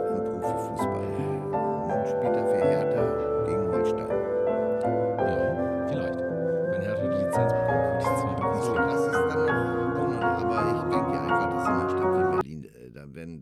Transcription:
Already playing: D2 A2 G3 A3 F4 A4 B4 D5 F5
0.09 A3
0.42 A2 A4 D5 F5 A5
0.78 G2 G4 B4 E5 G5 B5
1.18 D3
1.53 A3 A4 D5 F5 A5
1.89 G3 G4 B4 C#5 E5 G5
2.25 A3 F4 B4 D5 F5
2.61 D3 A4 C#5 E5
2.98 D2 G4 A4 B4 D5
3.38 A2
3.72 A3 F4 A4 C5
4.10 G3 G4 B4 D5
4.47 A3 A4 C5 E5
4.83 A2 F4 B4 D5 F5
5.18 F2 G4 C5 E5 G5
5.56 C3 D5
5.94 F3 C5
6.30 E3 B4
6.65 F3 C5
6.99 C3 D5
7.33 A#1 A#4 C#5 D#5 F#5 A#5
7.68 F2 G#4 C#5 F5 G#5
8.04 C#3 C5 F5 G#5 C6
8.41 C3 A#4 C#5 F#5 A#5 C#6
8.76 C#3 F5 A#5 C#6 F6
9.13 F2 F#5 C6 D#6 F#6
9.48 A#1 G#5 C#6 F6 G#6
9.52 F4
9.86 C#3
10.21 F2 F5 A#5 C#6 F6
10.56 D#2 D#5 G#5 C6 D#6
10.92 C#3 C#5 F#5 A#5 C#6
11.29 F2 F5 A#5 C#6 F6
11.65 F#2 F#4 D#5 G#5 C6 D#6
12.02 F#3 C#5 F#5 A#5 C#6
12.38 D#6

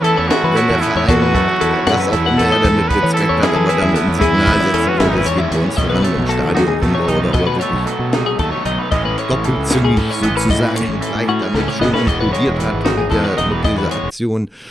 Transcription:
Already playing: E2 E3 B3
0.03 A3 C#4 E4 A4, closed hi-hat
0.17 E2 C#5
0.28 E2 A3 C#4 E4 F#4 A4 E5, snare, closed hi-hat
0.44 E3 B4
0.56 A3 C#4 E4 A4 C#5, closed hi-hat
0.70 E2 E5
0.81 A3 B3 C#4 E4 A4, closed hi-hat
0.95 E2 C#5
1.08 E2 F#3 B3 D#4 F#4 A4, kick, closed hi-hat
1.22 B4
1.34 F#2 F#3 A3 B3 D#4 A4, kick, closed hi-hat
1.48 C#5
1.61 E2 F#3 B3 D#4 E4 A4, closed hi-hat
1.74 C#5
1.87 E2 F#2 F#3 B3 D#4 A4 F#5, snare, closed hi-hat
2.00 B4
2.12 E2 F#3 B3 D#4 E4 A4 C#5, closed hi-hat
2.26 F#5
2.38 E2 F#3 A3 B3 D#4 A4, closed hi-hat
2.52 D#5
2.64 E2 A3 C#4 E4 A4, kick, closed hi-hat
2.77 B4
2.88 A3 B3 C#4 E4 A4 B4, kick, closed hi-hat
3.03 E3 C#5
3.14 A3 C#4 E4 A4, closed hi-hat
3.18 A4
3.29 E2 C#5
3.40 E2 C#4 E4 G#4 A4 E5, snare, closed hi-hat
3.45 A3
3.56 E3 A4
3.69 A3 C#4 E4 A4 B4, closed hi-hat
3.82 E2 E5
3.94 A3 B3 C#4 E4 A4, closed hi-hat
4.08 E2 C#5
4.19 E2 E3 G#3 C#4 E4 G#4, kick, closed hi-hat
4.34 B4
4.47 G#1 E3 G#3 B3 C#4 E4, kick, closed hi-hat
4.61 C#5
4.73 E2 E3 G#3 C#4 E4 A4, closed hi-hat
4.87 F#4 B4
4.99 G#1 F#2 E3 G#3 C#4 E4 E5, snare, closed hi-hat
5.09 D#4
5.13 B4
5.18 E4
5.26 E2 G#2 E3 G#3 C#4 E4 C#5, closed hi-hat
5.38 E5
5.51 E2 A2 E3 G#3 C#4 E4, closed hi-hat
5.65 C#5
5.77 B1 B2 F#3 A3 D#5, kick, closed hi-hat
5.81 D#4
5.90 B4
6.02 A3 C#5, closed hi-hat
6.16 B1
6.29 F#3 A4, closed hi-hat
6.43 D#2
6.55 D#4 F#4, snare, closed hi-hat
6.68 G#4
6.82 B2 F#3 A3 D#4 A4, kick, closed hi-hat
6.95 C#5
7.08 B1 D#4 D#5, closed hi-hat
7.21 B4
7.33 B2 F#3 A3 D#5, kick, closed hi-hat
7.37 D#4
7.47 B4
7.60 A3 C#5, closed hi-hat
7.73 B1
7.86 F#3 A4, closed hi-hat
7.99 B2
8.13 D#4 F#4, snare, closed hi-hat
8.26 G#4
8.39 D#2 B2 F#3 A3 D#4 A4, kick, closed hi-hat
8.52 C#5
8.65 B1 D#4 D#5, closed hi-hat
8.79 B4
8.92 A1 A2 E3 G#3 A3 C#4 E4 G#4 D#5, kick, closed hi-hat
9.05 B4
9.18 C#5, closed hi-hat
9.31 A1
9.44 E3 A4, closed hi-hat
9.57 C#2
9.70 C#4 F#4, snare, closed hi-hat
9.85 G#4
9.96 A2 E3 A3 C#4 E4 A4, kick, closed hi-hat
10.11 C#5
10.23 A1 B3 D#5, closed hi-hat
10.35 C#4 B4
10.49 A2 E3 A3 C#4 E4 D#5, kick, closed hi-hat
10.63 B4
10.76 C#5, closed hi-hat
10.88 A1
11.01 E3 A4, closed hi-hat
11.15 A2
11.28 C#4 F#4, high tom
11.43 G#4
11.53 C#2 A2 E3 A3 C#4 E4 A4, snare
11.68 C#5, mid tom
11.79 F#1 B3 D#5, snare
11.93 C#4 B4, snare
12.05 E1 E2 E3 G#3 B3 D#5, kick, closed hi-hat
12.09 E4
12.21 B4
12.32 G#3 C#5, closed hi-hat
12.47 E1
12.58 E3 B4, closed hi-hat
12.73 G#1
12.85 D#4 F#4, snare, closed hi-hat
12.98 G#4
13.11 E2 E3 G#3 B3 A4, kick, closed hi-hat
13.15 E4
13.24 C#5
13.37 E1 D#4 D#5, closed hi-hat
13.52 B4
13.63 E2 E3 G#3 B3 E4 D#5, kick, closed hi-hat
13.78 B4
13.91 G#3 C#5, closed hi-hat
14.03 E1

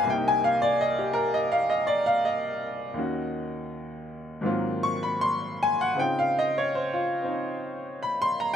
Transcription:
Already playing: G2 B4 D5 D#5
0.03 C2 C3
0.10 A#3 G5
0.14 D#4
0.28 G#5
0.44 F5
0.62 D5
0.81 D#5
0.99 G4
1.13 A#4
1.34 D#5
1.52 F5
1.70 D#5
1.87 D5
2.06 F5
2.25 D#5
2.94 D#2 D#3 C#4
2.99 F#4
4.41 G#2 D#3 F#3 A#3 C4
4.46 F4
4.83 C#6
5.03 B5
5.21 C6
5.63 G#5
5.81 F#5
5.95 C#3 C4 D#4
5.99 F4 G5
6.19 F5
6.39 D#5
6.58 C#5
6.75 C5
6.93 F4
7.22 C4 D#4
8.03 B5
8.22 C6
8.40 A#5

